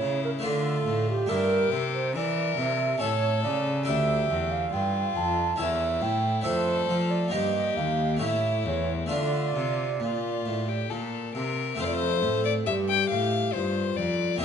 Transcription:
Already playing: A3 E4 G4 C#5
0.01 C#3
0.24 A#4
0.39 A3 D4 F4
0.43 D3 F4 A4
0.86 A2
1.10 G4
1.26 G2 D4 E4 G4 A#4
1.72 C3
1.94 C5
2.15 E3 A#4 D5
2.57 C3 E5
2.98 A2 C#4 A4 C#5
3.44 C#3 D5
3.84 D2 D4 G4 A4 E5
3.88 D2
4.30 E2
4.51 F5
4.72 G2 F4 G5
5.16 F2 A5
5.56 E2 C#4 E4 A4
5.61 E5
6.02 A2 G5
6.41 F2 A3 D4 A4 C5
6.46 F2 A4
6.89 F3
7.11 D5
7.28 A#3 D#4 G4 D#5
7.33 G2 G4
7.77 D#2 F5
8.17 A3 C#4 G4 E5
8.21 A2 E4
8.65 E2 C#5
9.06 D3 A3 D4 F4
9.11 D3 D5
9.55 C3
10.00 A#2 F4
10.46 A2
10.68 G4
10.90 A#2 A4
11.35 C3 A#4
11.75 A3 C4 F4
11.79 F2 A4 C5
11.86 D5
11.93 C5
12.23 A2
12.45 D5
12.66 G2 G4 E5
12.89 G5
13.09 A2 F5
13.53 G2 F4 C5
13.96 F2 D5
14.36 A#3 C4 G4
14.41 E2 E5

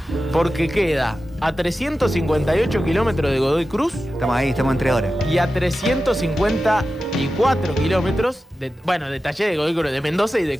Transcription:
0.08 C2 D#3 C4
0.13 D4 A4
0.74 A1
1.38 G1
2.01 F#1 F#3 A#3 E4 G#4
2.64 F1 F3 A3
2.68 D#4 G4
2.72 A#3
3.30 A1
3.82 muted upright bass stroke
3.93 A#1 D4 G4
4.13 F4 A#4
4.23 G4 G#4 C5 F5
4.46 A#4 D#5
4.55 G1 F3 G#3 B3 G4
4.87 F4 D5
5.19 C2 G4 D#5, kick, ride
5.43 snare
5.73 muted upright bass stroke, ride
5.83 G1 G4 D5, snare, hi-hat pedal, ride
6.16 D#3 A3 D4
6.37 kick, snare, ride
6.47 A1 D#4 C5, ride
6.81 kick
7.00 C#4 A#4, muted upright bass stroke, ride
7.12 F#1 E3 G#3 A#3, snare, hi-hat pedal, ride
7.34 snare
7.44 F#1 C4 G#4
7.65 ride
7.76 F1 D#3 G3 A#3 C4 A4, kick, ride
7.99 snare
8.07 A#3 G4, kick

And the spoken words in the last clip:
Porque queda a 358 kilómetros de Godoy Cruz Estamos ahí, estamos en tres horas. y a 354 kilómetros, de, bueno, de Taller de Godoy Cruz, de Mendoza y de